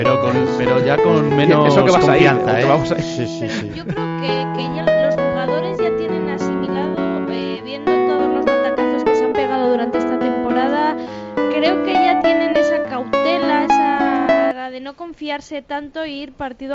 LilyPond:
\new Staff \with { instrumentName = "Nylon-string guitar" } { \time 3/4 \key e \major \tempo 4 = 101 << { cis''8 a'8 b'8 a'8 gis'8 fis'8 | fis'4 e'4. r8 | r8 gis'4 dis''8 cis''8 b'8 | a'2~ a'8 r8 |
r8 fis'4 cis''8 b'8 a'8 | gis'2~ gis'8 r8 | \key a \major r8 b'4 fis''8 e''8 d''8 | r8 cis''4 gis''8 fis''8 e''8 | } \\ { \tuplet 3/2 { cis8 b8 <b e'>8 a,8 a8 <a e'>8 b,8 a8 <a dis'>8 } | <e gis b>2. | e8 gis8 <gis b>8 gis8 <gis b>8 gis8 | a,8 fis8 <fis cis'>8 fis8 <fis cis'>8 fis8 |
a,8 b8 <b dis'>8 b8 <b dis'>8 b8 | gis,8 b8 <b e'>8 b8 <b e'>8 b8 | gis,8 d'8 <d' e'>8 d'8 <d' e'>8 d'8 | a,8 cis'8 <cis' e'>8 cis'8 <cis' e'>8 cis'8 | } >> }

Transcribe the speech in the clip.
Pero, con, Es- pero ya con menos eso que vas a ir, confianza. ¿eh? vamos a ir. Sí, sí, sí. Yo creo que, que ya los jugadores ya tienen asimilado, eh, viendo todos los batacazos que se han pegado durante esta temporada, creo que ya tienen esa cautela, esa la de no confiarse tanto e ir partido